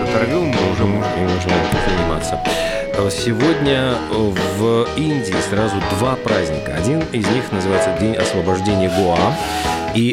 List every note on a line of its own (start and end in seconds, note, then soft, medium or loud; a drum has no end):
0.00 0.31 F#2 loud
0.00 1.97 D#3 medium
0.00 1.95 F#3 medium
0.00 1.97 B3 medium
0.00 0.40 D#4 medium
0.00 0.40 F#4 medium
0.00 1.97 F#4 medium
0.00 0.40 B4 medium
0.00 0.40 D#5 medium
0.00 0.43 F#5 medium
0.05 0.26 B2 medium
0.05 0.17 C#5 medium
0.05 closed hi-hat medium
0.28 1.69 D#5 medium
0.28 closed hi-hat medium
0.42 0.52 F#2 medium
0.53 0.74 F#3 loud
0.53 0.65 D#4 medium
0.53 0.91 D#4 medium
0.53 0.65 F#4 medium
0.53 0.92 F#4 medium
0.53 0.91 B4 medium
0.53 0.66 B4 medium
0.53 0.92 D#5 medium
0.53 0.66 D#5 medium
0.53 0.92 F#5 medium
0.53 finger snap loud
0.53 snare loud
0.53 closed hi-hat loud
0.78 0.97 F#2 medium
0.78 kick medium
0.78 closed hi-hat medium
1.01 1.12 B1 medium
1.01 1.20 D#4 medium
1.01 1.20 F#4 medium
1.01 1.20 B4 medium
1.01 1.20 D#5 medium
1.01 1.21 F#5 loud
1.01 snare medium
1.14 1.24 B1 loud
1.25 1.44 D#4 medium
1.25 1.44 F#4 medium
1.25 1.44 B4 medium
1.25 1.44 D#5 medium
1.25 1.44 F#5 medium
1.25 snare medium
1.38 1.48 F#2 loud
1.49 1.60 F#1 loud
1.49 1.69 G#2 medium
1.49 1.86 D#4 medium
1.49 1.60 D#4 medium
1.49 1.86 F#4 medium
1.49 1.61 F#4 medium
1.49 1.87 B4 medium
1.49 1.61 B4 medium
1.49 1.56 C#5 medium
1.49 1.61 D#5 medium
1.49 1.87 F#5 loud
1.49 finger snap loud
1.49 snare loud
1.55 1.90 D#5 medium
1.63 snare medium
1.73 1.93 D#2 medium
1.73 1.93 F#2 medium
1.73 1.82 D#4 medium
1.73 1.83 F#4 medium
1.73 1.83 B4 medium
1.73 1.83 D#5 medium
1.73 snare loud
1.87 snare loud
1.96 2.17 E1 loud
1.96 2.17 E2 medium
1.96 2.65 E3 medium
1.96 3.64 E3 medium
1.96 3.64 G#3 medium
1.96 3.64 B3 medium
1.96 2.34 E4 loud
1.96 2.34 G#4 loud
1.96 3.64 G#4 medium
1.96 2.34 B4 loud
1.96 2.34 E5 loud
1.96 kick loud
1.96 closed hi-hat medium
2.21 2.46 G#1 medium
2.21 2.46 F#5 medium
2.21 kick medium
2.21 closed hi-hat medium
2.45 2.65 E2 medium
2.45 2.82 E4 medium
2.45 2.57 E4 medium
2.45 2.82 G#4 medium
2.45 2.57 G#4 medium
2.45 2.82 B4 medium
2.45 2.57 B4 medium
2.45 2.52 D#5 medium
2.45 2.71 E5 medium
2.45 2.57 E5 medium
2.45 finger snap loud
2.45 snare loud
2.45 closed hi-hat medium
2.51 2.85 E5 medium
2.69 2.89 B1 medium
2.69 2.95 C#5 medium
2.69 closed hi-hat medium
2.93 3.13 E1 loud
2.93 3.30 E4 medium
2.93 3.30 G#4 medium
2.93 3.31 B4 medium
2.93 3.16 B4 medium
2.93 3.00 D#5 medium
2.93 kick medium
2.93 closed hi-hat medium
2.99 3.33 E5 medium
3.17 3.37 G#1 medium
3.17 3.43 F#4 medium
3.17 kick medium
3.17 closed hi-hat medium
3.40 3.65 C#2 medium
3.40 3.61 F#2 medium
3.40 3.65 E4 medium
3.40 3.52 E4 medium
3.40 3.65 G#4 medium
3.40 3.52 G#4 medium
3.40 3.67 G#4 medium
3.40 3.65 B4 medium
3.40 3.53 B4 medium
3.40 3.66 E5 medium
3.40 3.53 E5 medium
3.40 finger snap loud
3.40 snare loud
3.40 closed hi-hat medium
3.64 4.04 D#2 medium
3.64 3.85 G2 medium
3.64 4.33 D#3 medium
3.64 5.79 D#3 medium
3.64 5.79 G3 medium
3.64 5.79 A#3 medium
3.64 4.22 D#4 medium
3.64 4.22 G4 medium
3.64 5.79 G4 medium
3.64 4.23 A#4 medium
3.64 3.91 A#4 medium
3.64 4.23 D#5 medium
3.64 kick medium
3.64 closed hi-hat medium
3.90 4.09 D#2 medium
3.90 4.13 D#4 medium
3.90 closed hi-hat medium
4.13 4.32 D#2 medium
4.13 kick medium
4.13 closed hi-hat medium
4.36 4.57 D#3 medium
4.36 4.73 D#4 medium
4.36 4.48 D#4 medium
4.36 4.74 G4 medium
4.36 4.48 G4 medium
4.36 4.74 A#4 medium
4.36 4.49 A#4 medium
4.36 4.43 D5 medium
4.36 4.49 D#5 medium
4.36 finger snap loud
4.36 snare loud
4.36 closed hi-hat medium
4.42 4.77 D#5 medium
4.61 4.81 A#1 medium
4.61 closed hi-hat medium
4.84 5.05 D#2 loud
4.84 5.22 D#4 medium
4.84 5.22 G4 medium
4.84 5.22 A#4 medium
4.84 5.22 D#5 medium
4.84 closed hi-hat medium
5.09 5.29 A1 medium
5.09 5.32 A#4 medium
5.09 closed hi-hat medium
5.32 5.52 G1 medium
5.32 5.52 G2 medium
5.32 5.70 D#4 medium
5.32 5.44 D#4 medium
5.32 5.70 G4 medium
5.32 5.44 G4 medium
5.32 5.58 G4 medium
5.32 5.70 A#4 medium
5.32 5.44 A#4 medium
5.32 5.70 D#5 medium
5.32 5.45 D#5 loud
5.32 finger snap medium
5.32 snare loud
5.32 closed hi-hat medium
5.57 5.76 F1 medium
5.57 5.76 G2 medium
5.57 5.82 G5 loud
5.57 kick medium
5.57 closed hi-hat medium
5.69 snare soft
5.69 closed hi-hat soft
5.81 6.00 G#1 loud
5.81 6.49 G#2 medium
5.81 6.01 G#2 medium
5.81 7.71 D#3 medium
5.81 9.97 G#3 medium
5.81 7.71 B3 medium
5.81 6.18 D#4 loud
5.81 6.18 G#4 medium
5.81 7.71 G#4 medium
5.81 6.18 B4 loud
5.81 6.18 D#5 loud
5.81 6.06 D#5 loud
5.81 kick loud
5.81 closed hi-hat medium
5.93 closed hi-hat medium
6.05 6.34 B1 medium
6.05 6.28 B4 medium
6.05 kick medium
6.05 closed hi-hat medium
6.28 6.40 D#4 medium
6.28 6.66 D#4 medium
6.28 6.40 G#4 medium
6.28 6.66 G#4 medium
6.28 6.40 B4 medium
6.28 6.66 B4 medium
6.28 6.54 C#5 medium
6.28 6.40 D#5 loud
6.28 6.67 D#5 medium
6.28 finger snap loud
6.28 snare loud
6.28 closed hi-hat medium
6.53 6.63 G#2 loud
6.53 6.77 D#5 medium
6.53 closed hi-hat medium
6.65 6.75 D#2 medium
6.77 6.96 G#1 loud
6.77 7.14 D#4 medium
6.77 7.14 G#4 medium
6.77 7.14 B4 medium
6.77 7.14 D#5 medium
6.77 7.00 D#5 medium
6.77 kick medium
6.77 closed hi-hat medium
7.01 7.20 B1 medium
7.01 kick medium
7.01 closed hi-hat medium
7.24 7.44 A1 medium
7.24 7.44 F#2 medium
7.24 7.61 D#4 medium
7.24 7.36 D#4 medium
7.24 7.62 G#4 medium
7.24 7.36 G#4 medium
7.24 7.62 B4 medium
7.24 7.36 B4 medium
7.24 7.62 D#5 medium
7.24 7.36 D#5 loud
7.24 finger snap loud
7.24 snare loud
7.24 closed hi-hat medium
7.48 7.73 B1 medium
7.48 7.69 G#2 medium
7.48 open hi-hat soft
7.61 snare soft
7.61 closed hi-hat medium
7.72 7.97 C#2 loud
7.72 7.93 F#2 medium
7.72 8.41 C#3 medium
7.72 9.63 E3 medium
7.72 9.64 C#4 medium
7.72 8.10 E4 loud
7.72 8.10 G#4 loud
7.72 9.97 G#4 medium
7.72 8.10 C#5 loud
7.72 7.79 D#5 loud
7.72 closed hi-hat medium
7.78 8.13 E5 loud
7.96 8.16 E2 medium
7.96 8.23 C#5 medium
7.96 kick medium
7.96 closed hi-hat medium
8.20 8.40 C#3 medium
8.20 8.58 E4 medium
8.20 8.31 E4 medium
8.20 8.32 G#4 medium
8.20 8.58 G#4 medium
8.20 8.46 B4 medium
8.20 8.32 C#5 medium
8.20 8.58 C#5 medium
8.20 8.27 D#5 medium
8.20 8.32 E5 medium
8.20 finger snap medium
8.20 snare loud
8.20 closed hi-hat loud
8.27 8.61 E5 medium
8.44 8.64 G#1 medium
8.44 8.68 G#5 loud
8.44 closed hi-hat medium
8.58 snare soft
8.68 8.88 G#1 loud
8.68 9.06 E4 medium
8.68 9.05 G#4 medium
8.68 9.06 C#5 medium
8.68 9.06 E5 medium
8.68 8.94 E5 loud
8.68 kick loud
8.68 closed hi-hat loud
8.92 9.12 B1 medium
8.92 9.18 F#5 medium
8.92 closed hi-hat medium
9.05 snare soft
9.16 9.36 C#2 medium
9.16 9.36 G#2 medium
9.16 9.53 E4 medium
9.16 9.27 E4 medium
9.16 9.53 G#4 medium
9.16 9.28 G#4 medium
9.16 9.54 C#5 medium
9.16 9.28 C#5 medium
9.16 9.54 E5 medium
9.16 9.28 E5 medium
9.16 9.42 G#5 loud
9.16 finger snap loud
9.16 snare loud
9.16 closed hi-hat medium
9.40 9.66 D#2 medium
9.40 9.60 G#2 medium
9.40 9.66 F#5 medium
9.40 kick medium
9.40 closed hi-hat medium
9.53 closed hi-hat soft
9.63 9.84 E1 loud
9.63 9.84 E2 medium
9.63 9.97 E3 medium
9.63 9.97 B3 medium
9.63 9.97 E4 loud
9.63 9.97 G#4 medium
9.63 9.97 B4 loud
9.63 9.97 E5 loud
9.63 9.88 G#5 medium
9.63 kick loud
9.63 closed hi-hat medium
9.88 9.97 G#1 medium
9.88 kick medium
9.88 closed hi-hat medium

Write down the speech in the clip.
оторвем, и уже можно... И можно заниматься. Сегодня в Индии сразу два праздника. Один из них называется День освобождения Гоа. И